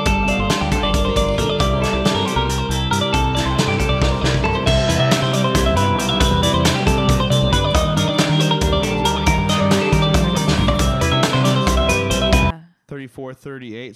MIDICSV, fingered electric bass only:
0, 0, Header, 1, 2, 480
1, 0, Start_track
1, 0, Tempo, 438276
1, 62, Time_signature, 7, 3, 24, 8
1, 13694, End_track
2, 0, Start_track
2, 0, Title_t, "Fingered electric bass"
2, 0, Program_c, 0, 33
2, 64, Note_on_c, 0, 31, 75
2, 336, Note_off_c, 0, 31, 0
2, 421, Note_on_c, 0, 31, 82
2, 513, Note_off_c, 0, 31, 0
2, 671, Note_on_c, 0, 38, 83
2, 760, Note_off_c, 0, 38, 0
2, 909, Note_on_c, 0, 31, 82
2, 1181, Note_off_c, 0, 31, 0
2, 1275, Note_on_c, 0, 31, 80
2, 1454, Note_off_c, 0, 31, 0
2, 1513, Note_on_c, 0, 34, 85
2, 1602, Note_off_c, 0, 34, 0
2, 1753, Note_on_c, 0, 36, 75
2, 2024, Note_off_c, 0, 36, 0
2, 2117, Note_on_c, 0, 36, 88
2, 2205, Note_off_c, 0, 36, 0
2, 2350, Note_on_c, 0, 43, 85
2, 2441, Note_off_c, 0, 43, 0
2, 2585, Note_on_c, 0, 36, 85
2, 2861, Note_off_c, 0, 36, 0
2, 2946, Note_on_c, 0, 36, 80
2, 3131, Note_off_c, 0, 36, 0
2, 3192, Note_on_c, 0, 43, 75
2, 3284, Note_off_c, 0, 43, 0
2, 3438, Note_on_c, 0, 36, 85
2, 3709, Note_off_c, 0, 36, 0
2, 3784, Note_on_c, 0, 36, 80
2, 3879, Note_off_c, 0, 36, 0
2, 4024, Note_on_c, 0, 43, 82
2, 4119, Note_off_c, 0, 43, 0
2, 4261, Note_on_c, 0, 36, 80
2, 4539, Note_off_c, 0, 36, 0
2, 4627, Note_on_c, 0, 36, 86
2, 4812, Note_off_c, 0, 36, 0
2, 4865, Note_on_c, 0, 43, 78
2, 4960, Note_off_c, 0, 43, 0
2, 5116, Note_on_c, 0, 36, 85
2, 5207, Note_off_c, 0, 36, 0
2, 5354, Note_on_c, 0, 40, 74
2, 5445, Note_off_c, 0, 40, 0
2, 5470, Note_on_c, 0, 48, 89
2, 5563, Note_off_c, 0, 48, 0
2, 5718, Note_on_c, 0, 48, 80
2, 5989, Note_off_c, 0, 48, 0
2, 6079, Note_on_c, 0, 36, 84
2, 6323, Note_off_c, 0, 36, 0
2, 6323, Note_on_c, 0, 43, 83
2, 6557, Note_off_c, 0, 43, 0
2, 6557, Note_on_c, 0, 35, 89
2, 6827, Note_off_c, 0, 35, 0
2, 6910, Note_on_c, 0, 40, 93
2, 7092, Note_off_c, 0, 40, 0
2, 7158, Note_on_c, 0, 40, 87
2, 7337, Note_off_c, 0, 40, 0
2, 7524, Note_on_c, 0, 48, 78
2, 7881, Note_off_c, 0, 48, 0
2, 8000, Note_on_c, 0, 48, 90
2, 8087, Note_off_c, 0, 48, 0
2, 8124, Note_on_c, 0, 35, 92
2, 8209, Note_off_c, 0, 35, 0
2, 8242, Note_on_c, 0, 43, 87
2, 8418, Note_off_c, 0, 43, 0
2, 8482, Note_on_c, 0, 39, 94
2, 8567, Note_off_c, 0, 39, 0
2, 8726, Note_on_c, 0, 43, 76
2, 8810, Note_off_c, 0, 43, 0
2, 8855, Note_on_c, 0, 51, 92
2, 8935, Note_off_c, 0, 51, 0
2, 9082, Note_on_c, 0, 51, 86
2, 9348, Note_off_c, 0, 51, 0
2, 9437, Note_on_c, 0, 39, 88
2, 9672, Note_off_c, 0, 39, 0
2, 9672, Note_on_c, 0, 34, 97
2, 9909, Note_off_c, 0, 34, 0
2, 9909, Note_on_c, 0, 38, 88
2, 10179, Note_off_c, 0, 38, 0
2, 10273, Note_on_c, 0, 43, 94
2, 10451, Note_off_c, 0, 43, 0
2, 10524, Note_on_c, 0, 43, 86
2, 10697, Note_off_c, 0, 43, 0
2, 10868, Note_on_c, 0, 51, 76
2, 11228, Note_off_c, 0, 51, 0
2, 11349, Note_on_c, 0, 51, 88
2, 11437, Note_off_c, 0, 51, 0
2, 11477, Note_on_c, 0, 38, 92
2, 11562, Note_off_c, 0, 38, 0
2, 11594, Note_on_c, 0, 34, 78
2, 11770, Note_off_c, 0, 34, 0
2, 11819, Note_on_c, 0, 36, 81
2, 11910, Note_off_c, 0, 36, 0
2, 12063, Note_on_c, 0, 40, 72
2, 12152, Note_off_c, 0, 40, 0
2, 12174, Note_on_c, 0, 48, 89
2, 12267, Note_off_c, 0, 48, 0
2, 12420, Note_on_c, 0, 48, 82
2, 12692, Note_off_c, 0, 48, 0
2, 12780, Note_on_c, 0, 36, 82
2, 13012, Note_on_c, 0, 43, 90
2, 13029, Note_off_c, 0, 36, 0
2, 13256, Note_on_c, 0, 35, 86
2, 13272, Note_off_c, 0, 43, 0
2, 13528, Note_off_c, 0, 35, 0
2, 13608, Note_on_c, 0, 40, 90
2, 13694, Note_off_c, 0, 40, 0
2, 13694, End_track
0, 0, End_of_file